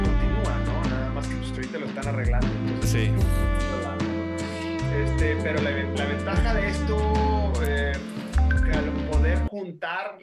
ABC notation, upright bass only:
X:1
M:4/4
L:1/8
Q:"Swing 16ths" 1/4=76
K:Am
V:1 name="Upright bass" clef=bass
A,,,4 z A,,,2 A,,, | F,,4 C,, F,,3 | D,,4 z D,,2 D,, |]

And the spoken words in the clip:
continúa, ¿no? Nada más que pues, ahorita lo están arreglando, entonces es un relajo, ¿no? Este, pero la, ventaja de esto, eh, al poder juntar